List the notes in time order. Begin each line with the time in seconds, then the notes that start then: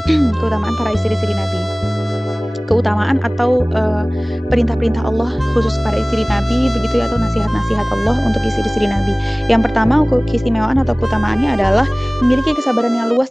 Already playing: E5
0.03 E2 D4 F#4 G#4 B4
0.33 C5
0.64 D5
0.94 F#2 E5
1.82 G#2
2.70 F#2
3.60 E2 B3 D4 F#4 G#4
4.50 D2
5.38 C#2 C5
5.69 E5
6.28 B1
7.16 A1 C#4 E4 G4 B4
7.47 C5
7.78 C5
8.05 F#1 G5
8.95 G1
9.85 A1
10.75 E1 D4 F#4 G#4 B4
11.04 C5
11.34 G4
11.64 F#1 C5
11.93 D5
12.22 C5
12.51 D5
12.81 E5
13.11 D#5